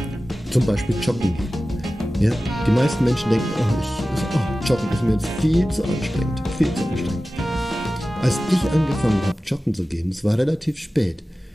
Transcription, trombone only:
2.49 3.05 A#3 loud
3.11 3.73 G#3 medium
3.72 4.04 D#3 medium
4.02 4.63 G3 medium
4.63 5.20 F3 medium
7.40 7.97 A#3 loud
8.02 8.66 G#3 medium
8.65 8.96 D#3 medium
8.95 9.32 G3 medium

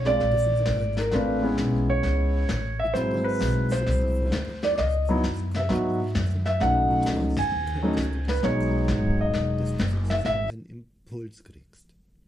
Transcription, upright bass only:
0.00 0.19 B1 medium
0.21 0.65 A#1 medium
0.67 1.11 G#1 medium
1.12 1.56 A1 medium
1.58 2.02 B1 medium
2.03 2.48 C#2 medium
2.49 2.94 A1 medium
2.94 3.39 G#1 medium
3.40 3.85 B1 medium
3.86 4.31 C2 medium
4.31 4.76 D2 medium
4.78 5.22 C#2 medium
5.23 5.68 F#2 medium
5.69 6.14 G#2 medium
6.15 6.59 F#2 medium
6.60 7.05 B1 medium
7.06 7.35 C#2 medium
7.37 muted upright bass stroke soft
7.52 7.96 D#2 medium
7.97 8.41 C#2 medium
8.43 8.87 B1 medium
8.88 9.33 G#1 medium
9.34 9.78 E1 medium
9.79 10.24 F#1 medium
10.25 10.50 G#1 medium

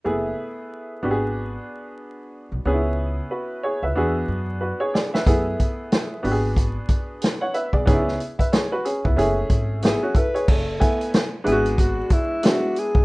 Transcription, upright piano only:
0.04 1.02 A3 medium
0.04 1.01 B3 medium
0.04 1.03 E4 medium
0.04 1.03 G#4 medium
1.03 2.62 B3 medium
1.03 2.63 D4 medium
1.03 2.63 F#4 medium
1.03 1.11 G4 medium
1.11 2.66 G#4 medium
2.65 3.93 B3 medium
2.65 3.94 C#4 medium
2.65 2.74 D4 soft
2.65 3.30 G#4 medium
2.74 3.98 E4 medium
3.31 3.62 F#4 soft
3.31 3.62 B4 soft
3.63 3.82 G#4 medium
3.63 3.82 C#5 medium
3.83 4.14 B4 soft
3.83 4.14 E5 medium
3.96 5.24 B3 medium
3.96 5.24 D4 medium
3.96 4.60 F#4 medium
3.96 4.61 G#4 medium
4.61 4.79 F#4 soft
4.61 4.79 B4 medium
4.80 4.93 G#4 medium
4.80 4.93 C#5 medium
4.94 5.13 G#4 soft
4.94 5.12 D5 medium
5.14 5.45 B4 soft
5.14 5.44 E5 medium
5.26 6.24 A3 medium
5.26 6.21 B3 medium
5.26 6.25 E4 medium
5.26 6.25 G#4 medium
6.23 7.83 B3 medium
6.23 7.84 D4 medium
6.23 7.84 F#4 medium
6.23 6.32 G4 medium
6.32 7.24 G#4 medium
7.41 7.54 C#5 medium
7.41 7.54 F#5 medium
7.54 7.73 B4 medium
7.54 7.73 E5 medium
7.73 7.86 G#4 soft
7.73 8.04 D5 medium
7.86 8.18 B3 medium
7.86 8.19 C#4 medium
7.86 7.95 D#4 medium
7.86 8.19 G#4 medium
7.94 8.22 E4 medium
8.39 8.52 B4 soft
8.39 8.52 E5 medium
8.52 8.71 G#4 medium
8.52 8.71 C#5 medium
8.72 8.85 F#4 medium
8.72 8.85 B4 medium
8.85 9.04 C#4 soft
8.85 9.03 G#4 medium
9.04 9.35 B3 soft
9.04 9.16 E4 medium
9.16 10.45 A3 medium
9.16 9.81 C#4 medium
9.16 9.81 E4 medium
9.16 9.82 G#4 medium
9.83 10.01 B3 soft
9.83 10.01 E4 medium
10.03 10.15 C#4 medium
10.03 10.15 F#4 medium
10.15 10.34 E4 soft
10.15 10.34 A4 medium
10.34 10.66 G#4 soft
10.34 10.66 C#5 medium
10.79 11.20 A3 medium
10.79 11.21 B3 medium
10.79 11.21 E4 medium
10.79 11.21 G#5 medium
11.44 12.34 G#3 medium
11.44 12.34 B3 medium
11.44 12.34 D4 medium
11.44 11.53 E4 medium
11.52 12.38 F#4 medium
12.43 13.04 G#3 medium
12.43 13.04 B3 soft
12.43 13.04 D4 medium
12.43 13.04 E4 medium

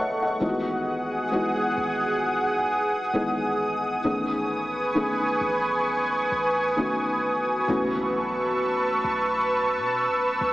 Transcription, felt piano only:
0.00 0.42 G#4 medium
0.00 0.43 B4 medium
0.00 0.21 C#5 medium
0.00 0.23 D#5 medium
0.00 0.43 E5 medium
0.00 0.37 A5 medium
0.22 0.66 D#5 medium
0.22 0.65 F#5 medium
0.40 1.24 E3 medium
0.40 1.25 G#3 medium
0.40 1.25 B3 medium
0.40 1.25 D#4 medium
0.40 0.49 F4 medium
0.49 1.29 F#4 medium
1.31 2.99 E3 medium
1.31 3.00 G#3 medium
1.31 3.00 B3 medium
1.31 3.00 D#4 medium
1.31 3.00 F#4 medium
3.13 3.97 E3 medium
3.13 3.98 G#3 medium
3.13 3.98 B3 medium
3.13 3.98 D#4 medium
3.13 3.98 G#4 medium
4.04 4.88 D#3 medium
4.04 4.88 A3 medium
4.04 4.89 B3 medium
4.04 4.89 C#4 medium
4.04 4.89 G#4 medium
4.95 6.63 D#3 medium
4.95 6.63 A3 medium
4.95 6.64 B3 medium
4.95 6.64 C#4 medium
4.95 6.64 G#4 medium
6.77 7.61 D#3 medium
6.77 7.61 A3 medium
6.77 7.61 B3 medium
6.77 7.62 C#4 medium
6.77 7.62 F#4 medium
7.68 9.36 E3 medium
7.68 9.36 A3 medium
7.68 9.36 B3 medium
7.68 9.37 C#4 medium
7.68 9.37 F#4 medium

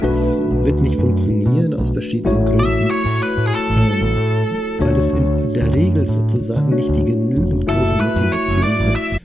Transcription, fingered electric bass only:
0.03 0.27 B1 loud
0.51 0.63 B1 medium
0.67 0.91 D2 medium
0.98 1.22 F#2 medium
1.30 muted fingered electric bass stroke soft
1.46 1.58 B2 medium
1.78 1.90 B1 medium
2.26 2.74 A1 medium
3.05 3.17 A2 medium
3.37 3.49 A2 medium
3.69 3.81 A1 medium
4.01 4.13 A1 medium
4.16 4.41 A2 loud
4.80 5.05 D2 loud
5.12 5.37 D2 medium
5.61 5.73 D2 medium
5.76 6.01 F#2 medium
6.08 6.32 A2 medium
6.40 muted fingered electric bass stroke soft
6.56 6.68 D3 medium
6.88 7.00 D2 medium
7.36 7.60 E1 medium
7.68 7.92 F#1 loud
8.15 8.28 F#2 medium
8.48 8.60 F#1 medium
8.80 8.92 A1 medium
9.11 9.18 F#1 medium

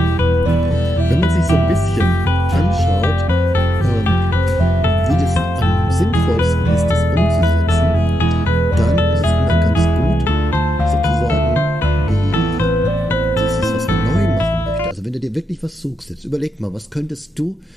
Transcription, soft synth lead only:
0.19 0.47 B4 medium
0.46 1.01 D5 loud
1.00 1.48 E5 loud
1.49 1.85 E5 loud
2.25 2.54 G5 loud
2.52 3.07 F5 loud
3.05 3.30 D5 loud
3.30 3.78 C5 medium
4.34 4.61 C5 medium
4.60 5.12 E5 loud
5.10 5.64 F5 loud
5.63 6.01 G5 loud
6.40 6.52 B4 medium
6.67 7.18 D5 loud
7.17 7.69 E5 loud
7.70 8.06 E5 loud
8.47 8.71 B4 medium
8.71 9.25 D5 loud
9.24 9.75 E5 loud
9.77 10.12 E5 medium
10.52 10.77 A5 loud
10.79 11.32 F5 loud
11.31 11.85 E5 loud
11.84 12.22 D5 medium
12.61 12.89 B4 loud
12.87 13.14 D5 loud
13.13 13.90 C5 loud
14.15 14.63 E5 loud
14.66 14.91 D5 loud

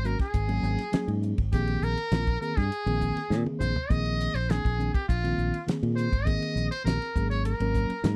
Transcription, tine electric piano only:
0.03 0.15 F#3 medium
0.03 0.15 A#3 medium
0.03 0.15 C#4 medium
0.03 0.15 F#4 medium
0.21 0.27 G#4 soft
0.48 0.80 F#3 medium
0.48 0.81 A#3 medium
0.48 0.81 C#4 medium
0.48 0.81 G#4 medium
0.92 1.35 F#3 medium
0.92 1.36 A#3 medium
0.92 1.36 C#4 medium
0.92 1.36 G#4 medium
1.53 1.95 D#3 medium
1.53 1.96 A#3 medium
1.53 1.96 C4 medium
1.53 1.96 G#4 medium
2.12 2.23 D#3 medium
2.12 2.23 A#3 medium
2.12 2.23 C4 medium
2.12 2.24 F4 medium
2.27 2.34 C4 soft
2.41 2.52 D#3 medium
2.41 2.52 A#3 medium
2.41 2.53 C4 medium
2.41 2.53 G#4 medium
2.86 3.18 D#3 medium
2.86 3.18 A#3 medium
2.86 3.19 C4 medium
2.86 3.19 G#4 medium
3.31 3.73 D#3 medium
3.31 3.74 A#3 medium
3.31 3.74 C4 medium
3.31 3.74 G#4 medium
3.90 4.32 D#3 medium
3.90 4.33 A#3 medium
3.90 4.33 C4 medium
3.90 4.33 G#4 medium
4.49 4.60 D#3 medium
4.49 4.60 A#3 medium
4.49 4.60 C4 medium
4.49 4.61 D4 medium
4.64 4.71 C4 soft
4.64 4.72 A#4 soft
4.78 4.89 D#3 medium
4.78 4.90 A#3 medium
4.78 4.90 C4 medium
4.78 4.90 D4 medium
4.94 5.01 C4 soft
4.94 5.02 A#4 soft
5.23 5.55 D#3 medium
5.23 5.55 A#3 medium
5.23 5.55 C4 medium
5.23 5.56 F4 medium
5.67 6.10 D#3 medium
5.67 6.10 A#3 medium
5.67 6.10 C4 medium
5.67 6.10 G#4 medium
6.25 6.68 D#3 medium
6.25 6.69 A#3 medium
6.25 6.69 C4 medium
6.25 6.69 G#4 medium
6.84 6.96 D#3 medium
6.84 6.96 A#3 medium
6.84 6.96 C4 medium
6.84 6.97 G4 medium
7.15 7.51 F#3 medium
7.15 7.51 A#3 medium
7.15 7.51 C#4 medium
7.15 7.52 G#4 medium
7.60 7.92 F#3 medium
7.60 7.92 A#3 medium
7.60 7.92 C#4 medium
7.60 7.93 A#4 medium
8.04 8.15 F#3 medium
8.04 8.15 A#3 medium
8.04 8.15 C#4 medium
8.04 8.15 A#4 medium

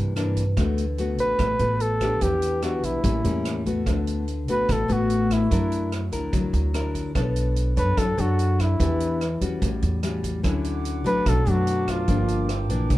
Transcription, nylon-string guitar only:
0.00 0.55 C3 soft
0.00 0.13 E3 medium
0.00 0.13 A#3 medium
0.00 0.13 D4 medium
0.16 0.42 E3 medium
0.16 0.43 A#3 soft
0.16 0.43 D4 medium
0.57 1.37 D3 medium
0.57 0.83 A3 medium
0.57 0.84 B3 medium
0.57 0.84 F#4 medium
0.98 1.57 A3 medium
0.98 1.57 B3 medium
0.98 1.57 F#4 medium
1.39 2.19 A2 soft
1.59 1.97 A3 medium
1.59 1.98 B3 medium
1.59 1.98 F#4 medium
2.01 2.60 B3 medium
2.01 2.60 D4 soft
2.01 2.60 G4 medium
2.21 3.02 E3 medium
2.62 3.02 B3 medium
2.62 3.02 D4 medium
2.62 3.02 G4 medium
3.04 3.84 A2 medium
3.04 3.21 G3 soft
3.04 3.21 A#3 medium
3.04 3.21 C#4 medium
3.24 3.62 G3 medium
3.24 3.62 A#3 medium
3.24 3.63 C#4 medium
3.66 4.24 A3 medium
3.66 4.24 B3 medium
3.66 4.24 F#4 medium
3.87 4.66 D3 medium
4.48 4.86 A3 medium
4.48 4.86 B3 medium
4.48 4.86 F#4 medium
4.69 5.49 A2 medium
4.88 5.47 A3 medium
4.88 5.47 B3 medium
4.88 5.47 F#4 medium
5.51 6.31 F#3 medium
5.51 5.91 D4 medium
5.51 5.92 E4 medium
5.51 5.92 A#4 medium
6.12 6.70 D4 medium
6.12 6.70 E4 medium
6.12 6.71 A#4 medium
6.32 7.13 F#3 medium
6.74 7.12 D4 medium
6.74 7.12 E4 medium
6.74 7.12 A#4 medium
7.15 7.95 B3 medium
7.15 7.73 D4 medium
7.15 7.73 A4 medium
7.15 7.74 C#5 medium
7.76 8.14 D4 medium
7.76 8.14 A4 medium
7.76 8.15 C#5 medium
7.97 8.77 F#3 medium
8.17 8.76 D4 medium
8.17 8.76 A4 medium
8.17 8.76 C#5 medium
8.79 9.59 E3 medium
8.79 9.20 B3 medium
8.79 9.20 D4 medium
8.79 9.21 G4 medium
9.41 9.99 G3 medium
9.41 10.00 C#4 medium
9.41 10.00 F#4 medium
9.62 10.42 A2 medium
10.03 10.40 G3 medium
10.03 10.41 C#4 medium
10.03 10.41 F#4 medium
10.43 11.23 D3 medium
10.43 11.02 F#3 medium
10.43 11.02 C#4 medium
10.43 11.02 E4 medium
11.04 11.43 F#3 medium
11.04 11.43 A3 medium
11.04 11.43 D4 medium
11.26 12.06 B2 soft
11.46 12.04 F#3 medium
11.46 12.04 A3 medium
11.46 12.05 D4 medium
12.08 12.88 G2 medium
12.08 12.49 F3 medium
12.08 12.49 A#3 medium
12.08 12.49 D4 medium
12.70 12.98 E3 medium
12.70 12.98 A#3 medium
12.70 12.98 D4 medium
12.91 12.98 C3 medium

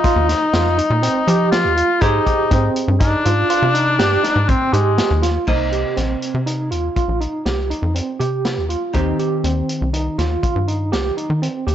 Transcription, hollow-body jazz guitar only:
0.00 1.97 F3 medium
0.00 1.97 D#4 medium
0.00 1.98 G#4 medium
2.01 5.44 G4 medium
2.01 5.43 G#4 medium
2.01 5.44 C5 medium
5.47 8.90 C3 medium
5.47 8.90 A#3 medium
5.47 8.91 D#5 medium
8.93 11.74 D#3 medium
8.93 11.74 C4 medium
8.93 11.74 G4 medium

